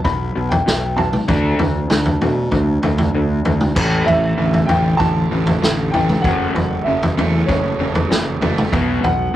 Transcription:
0.04 fingered electric bass B1, overdriven electric guitar B2 F#3, upright piano B5, kick, floor tom
0.35 fingered electric bass B1, overdriven electric guitar B2 F#3
0.49 upright piano G5, floor tom
0.66 fingered electric bass B1, overdriven electric guitar B2 F#3, snare
0.97 overdriven electric guitar B2 F#3, upright piano A5, floor tom
1.13 mid tom
1.28 fingered electric bass D2, overdriven electric guitar D3 A3 D4, kick, floor tom
1.59 fingered electric bass D2, overdriven electric guitar D3 A3, floor tom
1.90 fingered electric bass D2, overdriven electric guitar D3 A3, snare, mid tom
2.05 floor tom
2.21 fingered electric bass B2, overdriven electric guitar D3 A3, floor tom
2.51 fingered electric bass D2, overdriven electric guitar D3 A3, kick, floor tom
2.83 fingered electric bass D2, overdriven electric guitar D3 A3, floor tom
2.98 floor tom
3.14 fingered electric bass D2, overdriven electric guitar D3 A3
3.45 fingered electric bass D2, overdriven electric guitar D3 A3, floor tom
3.61 mid tom
3.76 fingered electric bass A1, overdriven electric guitar A2 E3 A3, kick, floor tom, crash
4.06 fingered electric bass A1, overdriven electric guitar A2 E3, upright piano E5, floor tom
4.38 fingered electric bass A1, overdriven electric guitar A2 D3 E3
4.54 floor tom
4.66 fingered electric bass A1, overdriven electric guitar A2 E3 A3, upright piano G5, floor tom
4.97 fingered electric bass A1, overdriven electric guitar A2 D3 E3, upright piano A5, kick, floor tom
5.31 fingered electric bass A1, overdriven electric guitar A2 E3
5.47 floor tom
5.62 fingered electric bass A1, overdriven electric guitar A2 D3 E3, snare
5.91 overdriven electric guitar A2 E3 A3, upright piano G5, floor tom
6.09 mid tom
6.22 fingered electric bass F#1, overdriven electric guitar F#2 C#3, upright piano F#5, kick, floor tom
6.26 overdriven electric guitar F#3
6.55 fingered electric bass F#1, overdriven electric guitar F#2 C#3, floor tom
6.84 fingered electric bass F#1, overdriven electric guitar F#2 C#3, upright piano E5
7.03 floor tom
7.17 fingered electric bass E2, overdriven electric guitar F#2 C#3 A3, floor tom
7.46 fingered electric bass F#1, overdriven electric guitar F#2 C#3, upright piano C#5, kick, floor tom
7.79 fingered electric bass F#1, overdriven electric guitar F#2 C#3 E3
7.95 floor tom
8.10 fingered electric bass F#1, overdriven electric guitar F#2 C#3, snare
8.41 fingered electric bass F#1, overdriven electric guitar F#2 C#3 A3, floor tom
8.58 mid tom
8.72 fingered electric bass B1, overdriven electric guitar B2 F#3 B3, kick, floor tom
9.03 fingered electric bass B1, overdriven electric guitar B2 F#3, upright piano F#5, floor tom

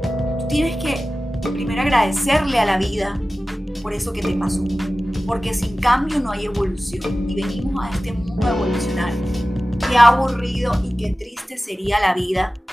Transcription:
Already playing: tine electric piano A#4 B4 C5 D#5 E5
0.04 analog synth bass A1, tine electric piano C3 G3 B3 E5, kick, closed hi-hat
0.51 closed hi-hat
0.96 closed hi-hat
1.43 analog synth bass E1, tine electric piano F#3 G3 D4, cross-stick, closed hi-hat
1.90 closed hi-hat
2.35 analog synth bass D#1, kick, closed hi-hat
2.83 analog synth bass E1, kick, closed hi-hat
3.30 closed hi-hat
3.75 closed hi-hat
4.22 tine electric piano F#3 G3 D4, cross-stick, closed hi-hat
4.69 closed hi-hat
5.14 kick, closed hi-hat
5.62 analog synth bass E1, kick, closed hi-hat
6.10 closed hi-hat
6.55 kick, closed hi-hat
7.01 tine electric piano F#3 G3 D4, cross-stick, closed hi-hat
7.49 closed hi-hat
7.94 analog synth bass A#1, kick, closed hi-hat
8.38 tine electric piano A3 C#4
8.42 analog synth bass B1, tine electric piano D4 F#4, kick, crash
8.47 tine electric piano B4
8.89 closed hi-hat
9.34 closed hi-hat
9.80 clap, closed hi-hat
10.28 closed hi-hat
10.73 kick, closed hi-hat

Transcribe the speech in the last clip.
tienes que primero agradecerle a la vida por eso que te pasó. Porque sin cambio no hay evolución. Y venimos a este mundo a evolucionar. Qué aburrido y qué triste sería la vida